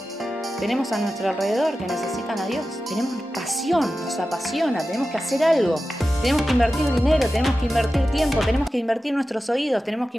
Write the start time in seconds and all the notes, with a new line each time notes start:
Already playing: A3 C4 D4 F4 C5 D5 A5 F6
0.10 tambourine
0.20 A#3 D4 F4 G4 D5 F5 A#5, tambourine
0.35 G4 A#5
0.44 F5 G5, tambourine
0.58 finger snap, tambourine, high conga
0.68 tambourine
0.92 F5, tambourine
1.06 tambourine
1.16 tambourine
1.30 finger snap
1.41 tambourine
1.54 tambourine
1.65 tambourine, shaker
1.80 high conga
1.88 A#3 C4 F4 G4 A#4 C5 F5, tambourine
2.03 F5, finger snap, tambourine
2.13 tambourine, high conga
2.37 tambourine, shaker
2.51 finger snap, tambourine, high conga, shaker
2.62 tambourine, shaker
2.86 C6, tambourine, shaker
3.00 tambourine, shaker
3.09 tambourine, shaker
3.34 finger snap, tambourine, shaker
3.48 G5, tambourine, shaker
3.59 G5, tambourine, shaker
3.72 high conga
3.81 A3 E4 F4 C5 A5 E6, tambourine, shaker
3.97 A5, tambourine, shaker
4.07 F5, tambourine, shaker
4.18 F3
4.31 tambourine, shaker
4.38 C5
4.44 F5, finger snap, tambourine, high conga
4.56 tambourine, shaker
4.79 F5, tambourine, shaker
4.93 tambourine, shaker
5.03 F5, tambourine, shaker
5.18 finger snap
5.28 tambourine, shaker
5.42 tambourine, shaker
5.52 tambourine, shaker
5.66 high conga
5.76 tambourine, shaker
5.90 finger snap, tambourine, shaker
6.00 D2 D4 A4 C5 D5 F5 C6 F6, kick, closed hi-hat, crash
6.14 closed hi-hat
6.25 open hi-hat
6.38 D2 D4 A4 C5 G5, finger snap, closed hi-hat
6.49 kick, clap, closed hi-hat
6.63 closed hi-hat
6.73 D2 D4 A4 C5 F5 C6, open hi-hat
6.87 closed hi-hat
6.97 kick, closed hi-hat
7.11 D2 D4 A4 C5 F5, closed hi-hat
7.22 finger snap, open hi-hat
7.35 G5, closed hi-hat
7.45 D2 D4 A4 C5 F5, kick, clap, closed hi-hat
7.60 closed hi-hat
7.70 D2 D4 A4 C5 F5, open hi-hat
7.84 closed hi-hat
7.94 G1 D4 G4 A#4 F5 A#5, kick, closed hi-hat
8.08 closed hi-hat
8.18 G5, open hi-hat
8.32 G1 D4 G4 A#4 G5, finger snap, closed hi-hat
8.42 kick, clap, closed hi-hat
8.56 closed hi-hat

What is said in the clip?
tenemos a nuestro alrededor que necesitan a Dios. Tenemos pasión, nos apasiona, tenemos que hacer algo. Tenemos que invertir dinero, tenemos que invertir tiempo, tenemos que invertir nuestros oídos, tenemos que